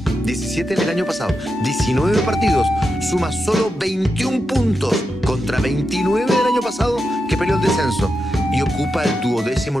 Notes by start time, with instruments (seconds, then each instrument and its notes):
0.06 fingered electric bass B1, tine electric piano A3 B3 D4 E4 F4, kick, closed hi-hat
0.15 tine electric piano F#4
0.42 flute D5, closed hi-hat
0.76 snare, closed hi-hat
1.10 closed hi-hat
1.29 kick
1.44 tine electric piano A3 C#4 D4 E4 F#4, flute A5, closed hi-hat
1.78 muted fingered electric bass stroke, kick, closed hi-hat
1.98 fingered electric bass A1, kick, closed hi-hat
2.13 fingered electric bass F1, tine electric piano G#3 C4 D4 D#4 G4, flute G5, snare, closed hi-hat
2.48 fingered electric bass D#1, kick, closed hi-hat
2.82 fingered electric bass E1, tine electric piano G3 B3 C#4 D4 F#4, flute F#5, kick, closed hi-hat
3.17 fingered electric bass E1, closed hi-hat
3.52 snare, closed hi-hat
3.86 muted fingered electric bass stroke, closed hi-hat
4.05 fingered electric bass A1, kick
4.19 tine electric piano G3 B3 C#4 D4 F#4, closed hi-hat
4.41 muted fingered electric bass stroke
4.54 fingered electric bass G1, kick, closed hi-hat
4.75 closed hi-hat
4.89 snare, closed hi-hat
5.09 fingered electric bass F#1, tine electric piano F#4 B4
5.23 fingered electric bass A#1, tine electric piano D4 G4, kick, open hi-hat
5.44 tine electric piano B3 E4
5.58 fingered electric bass B1, tine electric piano A3 C#4 D4 E4 F#4, kick, closed hi-hat
5.93 flute A5, closed hi-hat
6.27 flute B5, snare, closed hi-hat
6.61 flute F#5, closed hi-hat
6.81 kick
6.95 tine electric piano A3 C#4 D4 E4 F4, flute A5, closed hi-hat
7.04 tine electric piano F#4
7.30 flute A5, muted fingered electric bass stroke, kick, closed hi-hat
7.49 fingered electric bass A1, kick
7.64 fingered electric bass F1, tine electric piano G#3 C4 D4 D#4 G4, flute A#5, snare, closed hi-hat
7.99 fingered electric bass D#1, flute G#5, kick, closed hi-hat
8.33 fingered electric bass E1, tine electric piano F#3 G3 B3 C#4 D4, flute G5, kick, closed hi-hat
8.66 fingered electric bass E1, flute F#5, kick, closed hi-hat
9.03 snare, closed hi-hat
9.37 flute E5, closed hi-hat
9.56 kick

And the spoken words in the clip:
17 el año pasado, 19 partidos, suma solo 21 puntos contra 29 del año pasado que peleó el descenso y ocupa el duodécimo